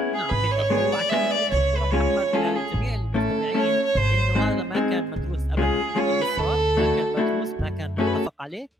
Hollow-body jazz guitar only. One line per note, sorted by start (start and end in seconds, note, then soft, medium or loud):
0.00 0.12 B3 medium
0.00 0.12 C#4 medium
0.00 0.13 E4 medium
0.00 0.13 G#4 medium
0.70 0.93 G#3 medium
0.70 0.93 B3 medium
0.70 0.94 D4 soft
0.70 0.94 G#4 medium
1.11 1.34 G#3 medium
1.11 1.34 B3 medium
1.11 1.34 D4 soft
1.11 1.35 G#4 medium
1.92 2.15 G#3 soft
1.92 2.15 C#4 soft
1.92 2.15 F4 medium
1.92 2.15 G#4 soft
2.33 2.56 G#3 medium
2.33 2.56 C#4 soft
2.33 2.56 F4 soft
2.33 2.56 G#4 medium
3.14 3.37 A3 soft
3.14 3.37 C#4 soft
3.14 3.37 E4 soft
3.14 3.37 A4 medium
3.54 3.77 A3 medium
3.54 3.77 C#4 soft
3.54 3.78 E4 soft
3.54 3.78 A4 soft
4.35 4.58 G#3 medium
4.35 4.58 C4 soft
4.35 4.58 D#4 soft
4.35 4.58 G#4 soft
4.75 4.98 G#3 medium
4.75 4.98 C4 medium
4.75 4.98 D#4 soft
4.75 4.98 G#4 medium
5.57 5.79 G#3 medium
5.57 5.79 C#4 soft
5.57 5.80 F4 soft
5.57 5.80 G#4 medium
5.96 6.19 G#3 medium
5.96 6.19 C#4 soft
5.96 6.19 F4 medium
5.96 6.19 G#4 medium
6.77 7.00 A3 soft
6.77 7.00 D4 soft
6.77 7.00 E4 soft
6.77 7.01 F#4 medium
7.17 7.40 A3 medium
7.17 7.40 D4 medium
7.17 7.41 E4 medium
7.17 7.41 F#4 medium
7.98 8.21 A3 medium
7.98 8.22 C#4 medium
7.98 8.22 F#4 soft
7.98 8.22 G#4 medium